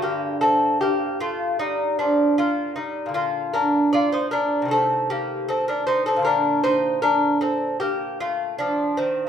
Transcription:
<<
  \new Staff \with { instrumentName = "Lute" } { \time 4/4 \key bes \major \tempo 4 = 77 <bes g'>8 <c' a'>8 <bes g'>8 <a f'>8 <g ees'>8 <f d'>8 <bes f'>8 <g ees'>8 | <bes f'>8 <d' bes'>8 <f' d''>16 <ees' c''>16 <d' bes'>8 <c' a'>8 <bes g'>8 <c' a'>16 <d' bes'>16 <ees' c''>16 <c' a'>16 | <d' bes'>8 <ees' c''>8 <d' bes'>8 <c' a'>8 <bes g'>8 <a f'>8 <f d'>8 <ees c'>8 | }
  \new Staff \with { instrumentName = "Lute" } { \clef bass \time 4/4 \key bes \major <g, d>1 | <bes, d>2 <c ees a>2 | <bes, d bes>1 | }
>>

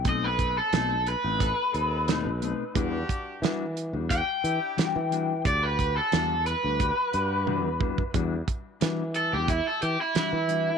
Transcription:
<<
  \new Staff \with { instrumentName = "Overdriven electric guitar" } { \time 4/4 \key e \minor \tempo 4 = 89 dis''16 b'8 a'8. b'2~ b'8~ | b'8 r4. g''2 | d''16 b'8 a'8. b'2~ b'8 | r4. a'16 g'16 e'16 a'16 g'16 e'16 e'4 | }
  \new Staff \with { instrumentName = "Horn section" } { \time 4/4 \key e \minor <c' dis' a'>4 r4 <c' dis' a'>16 r16 <c' dis' a'>8. r8. | <d' fis' g'>4 r4 <d' fis' g'>16 r16 <d' e' g'>8. r8. | <d' fis' g'>4 r4 <d' fis' g'>16 r16 <d' fis' g'>8. r8. | r1 | }
  \new Staff \with { instrumentName = "Clean electric guitar" } { \time 4/4 \key e \minor <b, a c' dis'>16 r8. <b, a c' dis'>16 r8 <a c' dis'>16 r4 <b, a c' dis'>16 r16 <b, a c' dis'>16 r16 | <e g d' fis'>16 r8. <e g d' fis'>16 r8 <g d' fis'>16 r4 <e g d' fis'>16 r16 <e g d' fis'>16 r16 | r4 <e g d' fis'>16 r8 <g d' fis'>16 r4 <e g d' fis'>16 r16 <e g d' fis'>16 r16 | <e g d' fis'>16 r8. <e g d' fis'>16 r8 <g d' fis'>16 r4 <e g d' fis'>16 r16 <e g d' fis'>16 r16 | }
  \new Staff \with { instrumentName = "Fretless electric bass" } { \clef bass \time 4/4 \key e \minor b,,4 b,,8. a,,8 r16 dis,8. b,,8 r16 | e,8 r8 e8. e,8 r16 e16 r8 e8. | d,4 e,8. d,8 r16 g,8. e,8 r16 | e,8 r8 e8. e,8 r16 e16 r8 e8. | }
  \new DrumStaff \with { instrumentName = "Drums" } \drummode { \time 4/4 <hh bd>8 <hh bd>8 <hh sn>8 hh8 <hh bd>8 hh8 <hh sn>8 hh8 | <hh bd>8 <hh bd>8 <hh sn>8 hh8 <hh bd>8 hh8 <hh sn>8 hh8 | <hh bd>8 <hh bd>8 <hh sn>8 hh8 <hh bd>8 hh8 tommh8 bd16 bd16 | <hh bd>8 <hh bd>8 <hh sn>8 hh8 <hh bd>8 hh8 <hh sn>8 hh8 | }
>>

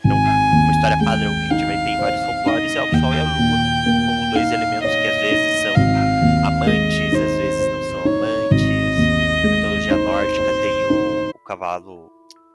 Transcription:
<<
  \new Staff \with { instrumentName = "Violin" } { \time 12/8 \key aes \major \tempo 4. = 43 aes''4 g''8 f''4 ees''8 g''4. f''8 ees''4 | f''4 ees''8 c''4 des''8 ees''4. c''4. | }
  \new Staff \with { instrumentName = "Grand piano" } { \time 12/8 \key aes \major aes,,8 ees,8 aes8 ees'8 c''8 ees'8 ees,8 bes,8 bes8 ees'8 des''8 ees'8 | aes,,8 ees,8 aes8 ees'8 c''8 ees'8 aes,,8 ees,8 aes8 ees'8 c''8 ees'8 | }
>>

